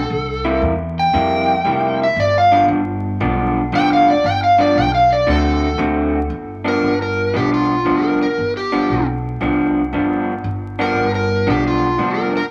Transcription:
Already playing: A4
0.10 C2
0.45 C3 G3 A#3 E4
0.62 E2
1.00 G5
1.14 F2 C3 G3 A#3 E4
1.64 F1 C3 G3 A#3 E4
2.03 E5
2.16 G1 D5
2.38 F5
2.52 G2 F3 B3 D4
2.68 G1
3.21 B1 G2 F3 B3 D4
3.72 F1 G2 F3 B3 D4 G5
3.93 F5
4.10 D5
4.24 G1 G5
4.44 F5
4.58 G2 F3 B3 D4 D5
4.76 B1 G5
4.95 F5
5.12 D5
5.27 D2 D3 A3 C4 F#4 A4
5.78 D2 D3 A3 C4 F#4
6.30 G1
6.65 G2 F3 B3 D4 A#4
6.82 G1
7.02 A#4
7.34 B1 G2 F3 B3 D4 G4
7.54 F4
7.85 F1 G2 F3 B3 D4
8.05 A#4
8.23 A#4
8.38 G1
8.57 G4
8.72 G2 F3 B3 D4
8.89 B1
9.41 C2 G2 F3 B3 D4
9.93 G1 G2 F3 B3 D4
10.44 G1
10.79 G2 F3 B3 D4 A#4
10.96 G1
11.15 A#4
11.47 B1 G2 F3 B3 D4 G4
11.68 F4
11.98 F1 G2 F3 B3 D4
12.19 A#4
12.37 A#4

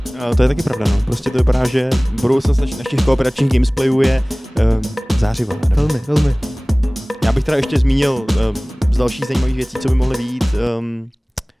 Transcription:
0.05 open hi-hat, high conga, shaker
0.20 closed hi-hat, shaker
0.32 kick, closed hi-hat, low conga, shaker
0.46 closed hi-hat, high conga, shaker
0.58 open hi-hat, low conga, shaker
0.73 cross-stick, closed hi-hat, shaker
0.85 kick, snare, closed hi-hat, high conga, shaker
1.00 closed hi-hat, shaker
1.12 open hi-hat, shaker
1.26 cross-stick, closed hi-hat, high conga, shaker
1.38 kick, closed hi-hat, shaker
1.52 snare, closed hi-hat, shaker
1.65 cross-stick, open hi-hat, high conga, shaker
1.79 closed hi-hat, shaker
1.92 kick, snare, closed hi-hat, shaker
2.05 closed hi-hat, shaker
2.18 open hi-hat, high conga, low conga, shaker
2.32 closed hi-hat, shaker
2.45 kick, closed hi-hat, low conga, shaker
2.58 closed hi-hat, high conga, shaker
2.72 open hi-hat, low conga, shaker
2.86 cross-stick, closed hi-hat, shaker
2.98 kick, snare, closed hi-hat, high conga, shaker
3.12 closed hi-hat, shaker
3.25 open hi-hat, shaker
3.38 cross-stick, closed hi-hat, high conga, shaker
3.51 kick, closed hi-hat, shaker
3.65 closed hi-hat, shaker
3.77 cross-stick, open hi-hat, high conga, shaker
3.91 closed hi-hat, low conga, shaker
4.04 kick, snare, closed hi-hat, shaker
4.18 closed hi-hat, shaker
4.31 open hi-hat, high conga, shaker
4.44 closed hi-hat, shaker
4.57 kick, closed hi-hat, low conga, shaker
4.71 closed hi-hat, high conga, shaker
4.83 open hi-hat, low conga, shaker
4.97 cross-stick, closed hi-hat, shaker
5.09 kick, snare, closed hi-hat, high conga, shaker
5.24 closed hi-hat, shaker
5.37 open hi-hat, shaker
5.51 cross-stick, closed hi-hat, high conga, shaker
5.63 kick, closed hi-hat, shaker
5.77 snare, closed hi-hat, shaker
5.90 cross-stick, open hi-hat, high conga, shaker
6.04 closed hi-hat, shaker
6.16 kick, snare, closed hi-hat, shaker
6.30 closed hi-hat, shaker
6.42 open hi-hat, high conga, low conga, shaker
6.57 closed hi-hat, shaker
6.69 kick, closed hi-hat, low conga, shaker
6.83 closed hi-hat, high conga, shaker
6.96 open hi-hat, low conga, shaker
7.10 cross-stick, closed hi-hat, shaker
7.22 kick, snare, closed hi-hat, high conga, shaker
7.36 closed hi-hat, shaker
7.49 open hi-hat, shaker
7.62 cross-stick, closed hi-hat, high conga, shaker
7.75 kick, closed hi-hat, shaker
7.90 closed hi-hat, shaker
8.02 cross-stick, open hi-hat, high conga, shaker
8.16 closed hi-hat, low conga, shaker
8.28 kick, snare, closed hi-hat, shaker
8.43 closed hi-hat, shaker
8.55 open hi-hat, high conga, shaker
8.69 closed hi-hat, shaker
8.82 kick, closed hi-hat, low conga, shaker
8.96 closed hi-hat, high conga, shaker
9.08 open hi-hat, low conga, shaker
9.22 cross-stick, closed hi-hat, shaker
9.35 kick, snare, closed hi-hat, high conga, shaker
9.49 closed hi-hat, shaker
9.61 open hi-hat, shaker
9.75 cross-stick, closed hi-hat, high conga, shaker
9.88 kick, closed hi-hat, shaker
10.02 snare, closed hi-hat, shaker
10.14 cross-stick, open hi-hat, high conga, shaker
10.28 closed hi-hat, shaker
10.41 kick, snare, closed hi-hat, shaker
10.55 closed hi-hat, shaker

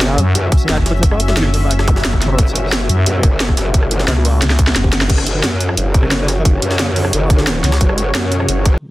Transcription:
Already playing: F#1 C#4 F#4 E5
0.01 snare, closed hi-hat
0.18 F#2, closed hi-hat
0.35 F#2, closed hi-hat
0.52 kick, closed hi-hat
0.69 F#1, snare, closed hi-hat
0.77 kick, cross-stick
0.86 snare, closed hi-hat
1.03 kick, closed hi-hat
1.11 cross-stick
1.20 closed hi-hat
1.28 snare
1.37 snare, closed hi-hat
1.45 cross-stick
1.54 closed hi-hat, open hi-hat
1.71 closed hi-hat
1.79 cross-stick, snare
1.88 kick, closed hi-hat, zap
1.96 snare
2.05 F#1, snare, closed hi-hat
2.13 kick, cross-stick
2.22 snare, closed hi-hat
2.39 F#1, kick, closed hi-hat
2.55 closed hi-hat
2.72 snare, closed hi-hat
2.89 F#2, closed hi-hat
3.06 F#2, closed hi-hat
3.23 F#1, kick, closed hi-hat
3.40 snare, closed hi-hat
3.49 kick, cross-stick
3.57 F#1, snare, closed hi-hat
3.74 kick, closed hi-hat
3.83 cross-stick
3.91 closed hi-hat
4.00 snare
4.08 C#2, snare, closed hi-hat
4.16 cross-stick
4.25 closed hi-hat, open hi-hat
4.42 C#2, snare, closed hi-hat
4.50 snare
4.59 kick, closed hi-hat
4.67 snare
4.76 F#1, snare, closed hi-hat
4.84 kick
4.93 snare, closed hi-hat
5.01 snare
5.10 F#1 C#4 F#4 C#5, kick, closed hi-hat, crash
5.18 cross-stick
5.27 closed hi-hat
5.43 F#2, snare, closed hi-hat
5.60 closed hi-hat
5.69 cross-stick
5.77 F#1, closed hi-hat
5.94 kick, closed hi-hat
6.03 cross-stick
6.11 snare, closed hi-hat
6.28 cross-stick, snare, closed hi-hat
6.45 kick, closed hi-hat
6.62 F#2, closed hi-hat
6.71 snare
6.79 snare, closed hi-hat
6.96 closed hi-hat, open hi-hat
7.05 cross-stick
7.13 F#1, closed hi-hat
7.30 kick, closed hi-hat
7.38 snare
7.47 snare, closed hi-hat
7.64 C#2, snare, closed hi-hat
7.72 cross-stick, snare, closed hi-hat
7.81 F#1, kick, closed hi-hat
7.89 cross-stick
7.98 closed hi-hat
8.15 F#2, snare, closed hi-hat
8.32 closed hi-hat
8.40 cross-stick
8.48 F#1, closed hi-hat
8.65 kick, closed hi-hat
8.74 cross-stick

